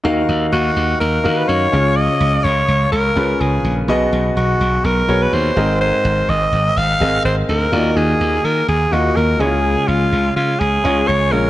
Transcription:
X:1
M:4/4
L:1/16
Q:"Swing 16ths" 1/4=125
K:Ebm
V:1 name="Alto saxophone"
z4 G4 B3 c d4 | e4 d4 B4 A3 z | z4 ^F4 B3 =B =c4 | =c4 e4 f4 c2 B2- |
B2 A4 B2 A2 G2 B2 A2- | A2 F4 F2 A4 d2 B2 |]
V:2 name="Grand piano"
[E,EGBf]6 z4 [EGBf]4 [D,DFAf]2- | [D,DFAf]4 z6 [DFAc]4 z2 | [=B,,=B,^F^G^d]6 z4 [B,FG_d]4 [A,,=CA_Be]2- | [A,,=CABe]4 z6 [CABe]4 z2 |
[E,B,FG=de]6 z4 [B,FGe]2 z2 [_D,A,D_F=F_d]2- | [D,A,D_F=Fd]4 z6 [A,DFd]2 z2 [A,DFd]2 |]
V:3 name="Slap bass" clef=bass
E,,2 E,,2 E,,2 E,,2 E,,2 E,,2 G,,2 D,,2- | D,,2 D,,2 D,,2 D,,2 D,,2 D,,2 D,,2 B,,,2 | =B,,,2 B,,,2 B,,,2 B,,,2 B,,,2 B,,,2 ^D,,2 A,,,2- | A,,,2 A,,,2 A,,,2 A,,,2 A,,,2 A,,,2 A,,,2 =D,,2 |
E,,2 E,,2 E,,2 E,2 E,,2 E,,2 E,,2 D,,2- | D,,2 D,,2 D,,2 D,2 D,,2 D,,2 D,,2 B,,,2 |]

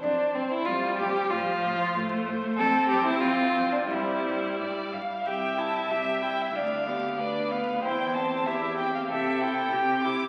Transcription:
X:1
M:2/4
L:1/16
Q:1/4=94
K:F
V:1 name="Violin"
c2 c2 c2 c2 | c2 c2 c2 c2 | [K:C] c2 c2 c2 c2 | c2 c2 d2 f2 |
g2 a2 e2 g e | f4 d2 f2 | g2 a2 e2 g f | e2 g4 d'2 |]
V:2 name="Violin"
D2 C E F2 G2 | F6 z2 | [K:C] A2 G E F3 D | E6 z2 |
e8 | d2 G2 B4 | c4 G4 | A4 G4 |]
V:3 name="Viola"
z4 G,4 | F,4 A,4 | [K:C] C8 | G,6 z2 |
G2 E2 G2 E2 | D2 B,2 D2 B,2 | E2 C2 E2 C2 | G2 E2 G2 E2 |]
V:4 name="Cello" clef=bass
F,,2 F,,2 F,,2 F,,2 | A,,2 A,,2 A,,2 A,,2 | [K:C] F,,2 F,,2 F,,2 F,,2 | G,,2 G,,2 G,,2 G,,2 |
C,,4 C,,4 | D,,4 D,,4 | E,,4 E,,4 | C,4 C,4 |]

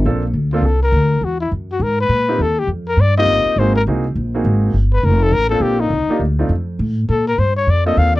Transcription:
X:1
M:4/4
L:1/8
Q:"Swing" 1/4=205
K:Bb
V:1 name="Trumpet"
z3 F A B3 | _G =E z G B =B3 | A G z B d e3 | c B z6 |
z _c B A B A G E- | E2 z6 | A B c _d =d e f d |]
V:2 name="Grand piano"
[B,CDFA] z2 [B,CDFA] z4 | z6 z [B,CEFG] | z4 z [B,CEFG]3 | [B,CE_G_A] z [B,CEGA] z2 [B,CEGA]3 |
z4 z [B,CDFA]3 | z [B,DEFG] z [A,CDEF] z4 | z4 z [B,CDFA]3 |]
V:3 name="Upright bass" clef=bass
B,,,2 D,,2 C,,2 D,,2 | =E,,2 _G,,2 ^G,,2 B,,2 | E,,2 F,,2 G,,2 G,,, z | _A,,,2 C,,2 B,,,2 A,,,2 |
G,,,2 F,,,2 A,,,2 B,,,2 | C,, z D,,2 F,,2 A,,2 | B,,2 G,,2 F,,2 E,,2 |]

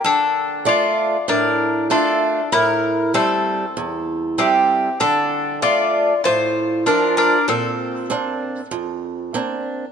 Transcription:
X:1
M:4/4
L:1/8
Q:1/4=97
K:Dm
V:1 name="Bouzouki"
A2 d2 B2 A2 | B2 A4 G2 | A2 d2 c2 B B | A6 z2 |]
V:2 name="Mandolin"
D2 F2 D2 D2 | E2 C4 C2 | D2 F2 F2 D D | C6 z2 |]
V:3 name="Steel-string acoustic guitar"
D,2 [A,DF]2 A,,2 [A,DF]2 | A,,2 [G,A,C]2 E,,2 [G,A,C]2 | D,2 [A,DF]2 A,,2 [F,DF]2 | B,,2 [B,CD]2 F,,2 [B,CD]2 |]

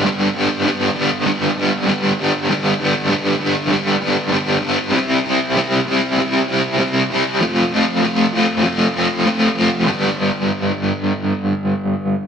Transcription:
X:1
M:4/4
L:1/8
Q:1/4=98
K:Gmix
V:1 name="Overdriven electric guitar" clef=bass
[G,,D,G,B,D] [G,,D,G,B,D] [G,,D,G,B,D] [G,,D,G,B,D] [G,,D,G,B,D] [G,,D,G,B,D] [G,,D,G,B,D] [G,,D,G,B,D] | [G,,D,G,B,D] [G,,D,G,B,D] [G,,D,G,B,D] [G,,D,G,B,D] [G,,D,G,B,D] [G,,D,G,B,D] [G,,D,G,B,D] [G,,D,G,B,D] | [C,G,CE] [C,G,CE] [C,G,CE] [C,G,CE] [C,G,CE] [C,G,CE] [C,G,CE] [C,G,CE] | [F,A,CF] [F,A,CF] [F,A,CF] [F,A,CF] [F,A,CF] [F,A,CF] [F,A,CF] [F,A,CF] |
[G,,D,G,B,D]8 |]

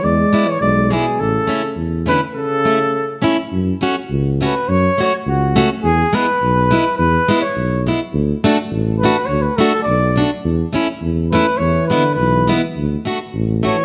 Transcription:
X:1
M:2/4
L:1/16
Q:"Swing" 1/4=104
K:A
V:1 name="Flugelhorn"
d3 c d2 G2 | A4 z2 B2 | A6 z2 | z6 B2 |
c2 c2 F3 z | G2 B6 | B3 c3 z2 | z6 B2 |
c B A2 d3 z | z6 B2 | c2 B2 B3 z | z6 c2 |]
V:2 name="Steel-string acoustic guitar"
z2 [G,B,E]2 z2 [G,B,E]2 | z2 [A,CE]2 z2 [A,CE]2 | z2 [A,CE]2 z2 [A,CE]2 | z2 [A,CF]2 z2 [A,CF]2 |
z2 [A,CF]2 z2 [A,CF]2 | z2 [G,B,E]2 z2 [G,B,E]2 | z2 [G,B,E]2 z2 [G,B,E]2 | z2 [A,DF]2 z2 [A,DF]2 |
z2 [A,DF]2 z2 [A,DF]2 | z2 [A,CE]2 z2 [A,CE]2 | z2 [G,B,E]2 z2 [G,B,E]2 | z2 [A,DF]2 z2 [A,DF]2 |]
V:3 name="Euphonium" clef=bass
G,3 E, G,2 B,,2 | C,4 z2 D,2 | C,6 z2 | z8 |
z8 | z8 | z8 | z8 |
z8 | z8 | E,2 D,2 E,3 z | z6 E,2 |]
V:4 name="Tuba" clef=bass
E,,2 z2 B,,,4 | A,,,2 z2 E,,4 | z8 | F,,2 z2 C,,4 |
F,,2 z2 C,,4 | E,,2 z2 B,,,4 | E,,2 z2 B,,,4 | D,,2 z2 A,,,4 |
D,,2 z2 B,,,4 | E,,2 z2 E,,4 | E,,2 z2 B,,,4 | D,,2 z2 A,,,4 |]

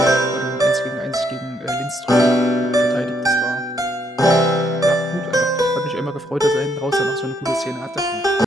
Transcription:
X:1
M:4/4
L:1/16
Q:1/4=57
K:C
V:1 name="Harpsichord"
c2 d2 e2 f2 e2 d2 g2 f2 | e2 d2 c B3 A2 G2 E2 F G |]
V:2 name="Harpsichord" clef=bass
[C,G,CE]8 [B,,G,D]8 | [C,E,G,C]16 |]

